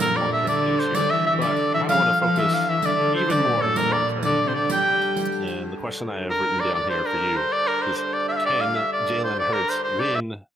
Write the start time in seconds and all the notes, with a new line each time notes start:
Already playing: G2 D3
0.00 A#2 A#4, riq
0.16 D5
0.33 E5
0.47 D3 D5, riq
0.79 C5
0.95 D3 D5, riq
1.10 E3 E5
1.26 E3 E5
1.41 D3 D5, riq
1.57 riq
1.73 E3 E5
1.88 G2 D3 F3 F5, riq
2.21 F3 F5
2.36 E3 E5, riq
2.54 F5
2.68 E3 E5
2.82 D3 D5, riq
2.97 D3
3.15 C5
3.30 D3 D5, riq
3.46 A#2
3.61 A2 A4
3.76 A#2 A#4, riq
3.92 D5
4.23 D3 D5, riq
4.45 C3 C5
4.53 D3 D5
4.69 G3 G5, riq
5.02 riq
5.16 riq
5.32 riq
5.47 riq
5.65 G2 D3
6.30 A#4
6.60 D5
6.74 D5
6.89 C5
7.06 A#4
7.36 C5
7.52 D5
7.67 A#4
7.82 C5
7.97 C5
8.13 D5
8.28 E5 F5
8.37 E5
8.45 D5
8.61 F5
8.76 E5
8.93 D5
9.24 C5
9.37 G2 D3 D5
9.53 A#4
9.69 C5
9.84 C5
10.00 D5
10.15 E5